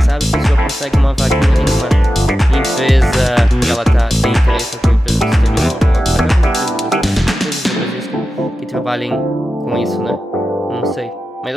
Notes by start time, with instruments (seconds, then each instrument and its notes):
0.10 closed hi-hat
0.20 fingered electric bass A1, open hi-hat
0.33 fingered electric bass D2, clav F3 A3 C4 E4, cross-stick
0.45 kick, clap, closed hi-hat
0.57 clav F3 A3 C4 E4
0.69 open hi-hat
0.83 closed hi-hat
0.93 fingered electric bass D2, clav F3 A3 C4 E4, kick, closed hi-hat
1.18 fingered electric bass A1, open hi-hat
1.30 fingered electric bass D2, clav F3 A3 C4 E4, closed hi-hat
1.42 kick, clap, closed hi-hat
1.56 closed hi-hat
1.67 fingered electric bass A1, cross-stick, open hi-hat
1.80 closed hi-hat
1.91 fingered electric bass G2, clav F3 A3 B3 D4, kick, cross-stick, closed hi-hat
2.04 closed hi-hat
2.16 fingered electric bass G1, open hi-hat
2.28 fingered electric bass G2, clav F3 A3 B3 D4, cross-stick, closed hi-hat
2.40 kick, clap, closed hi-hat
2.53 clav F3 A3 B3 D4, closed hi-hat
2.65 open hi-hat
2.78 closed hi-hat
2.89 kick, closed hi-hat
3.01 fingered electric bass G1, clav F3 A3 B3 D4, closed hi-hat
3.13 fingered electric bass G1, clap, open hi-hat
3.26 muted fingered electric bass stroke, closed hi-hat
3.37 fingered electric bass G2, kick, clap, closed hi-hat
3.51 fingered electric bass B2, closed hi-hat
3.62 fingered electric bass F2, cross-stick, open hi-hat
3.75 closed hi-hat
3.86 fingered electric bass A2, clav G3 B3 D4 E4, kick, cross-stick, closed hi-hat
3.99 closed hi-hat
4.11 fingered electric bass A1, open hi-hat
4.23 fingered electric bass A2, clav G3 B3 D4 E4, cross-stick, closed hi-hat
4.35 kick, clap, closed hi-hat
4.48 clav G3 B3 D4 E4
4.59 open hi-hat
4.73 closed hi-hat
4.84 fingered electric bass A2, clav G3 B3 D4 E4, kick, closed hi-hat
5.08 fingered electric bass A1, open hi-hat
5.20 fingered electric bass A2, clav G3 B3 D4 E4, closed hi-hat
5.33 kick, clap, closed hi-hat
5.46 closed hi-hat
5.57 fingered electric bass E2, cross-stick, open hi-hat
5.70 closed hi-hat
5.81 fingered electric bass E2, clav G3 B3 D4 E4, kick, cross-stick, closed hi-hat
5.95 closed hi-hat
6.06 fingered electric bass E1, open hi-hat
6.18 fingered electric bass E2, clav G3 B3 D4 E4, cross-stick, closed hi-hat
6.30 kick, clap, closed hi-hat
6.43 clav G3 B3 D4 E4, closed hi-hat
6.55 open hi-hat
6.68 closed hi-hat
6.79 closed hi-hat
6.91 clav G3 B3 D4 E4, closed hi-hat
7.03 fingered electric bass G2, snare, open hi-hat
7.16 fingered electric bass E1, snare, closed hi-hat
7.28 snare, clap, closed hi-hat
7.41 snare, closed hi-hat
7.52 open hi-hat
7.65 snare
7.76 clav D2 F3 A3 C4 E4, violin section D4 C5
8.13 clav D2 F3 A3 C4 E4
8.38 clav D2 F3 A3 C4 E4
8.73 clav D2 F3 A3 C4 E4
9.10 clav D2 F3 A3 C4 E4
9.71 clav G2 F3 A3 B3 D4, violin section F4 B4 G5
10.08 clav G2 F3 A3 B3 D4
10.33 clav G2 F3 A3 B3 D4
10.82 clav G2 F3 A3 B3 D4